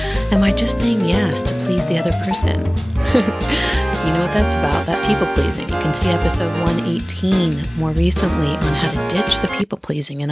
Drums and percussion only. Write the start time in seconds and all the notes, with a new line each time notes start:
0.14 kick, snare, hi-hat pedal, ride
0.47 kick, ride
0.80 kick, snare, hi-hat pedal, ride
1.00 ride
1.12 kick, ride
1.45 kick, snare, hi-hat pedal, ride
1.65 ride
1.78 kick, ride
2.10 snare, hi-hat pedal
2.22 snare
2.32 snare
2.43 floor tom
2.54 floor tom
2.65 floor tom
2.76 snare, hi-hat pedal
2.95 kick, crash
3.41 kick, snare, hi-hat pedal, ride
3.60 ride
3.73 kick, ride
3.93 snare, ride
4.05 hi-hat pedal
4.38 kick, ride
4.71 kick, snare, hi-hat pedal, ride
5.03 kick, ride
5.36 kick, snare, hi-hat pedal, ride
5.68 kick, ride
6.01 kick, snare, hi-hat pedal, ride
6.21 kick, ride
6.34 kick, ride
6.66 kick, snare, hi-hat pedal, ride
6.99 kick, ride
7.31 kick, snare, hi-hat pedal, ride
7.52 ride
7.64 kick, ride
7.96 hi-hat pedal
8.16 snare, ride
8.61 kick, snare, hi-hat pedal, ride
8.81 snare, ride
8.95 kick
9.27 kick, snare, hi-hat pedal, ride
9.47 ride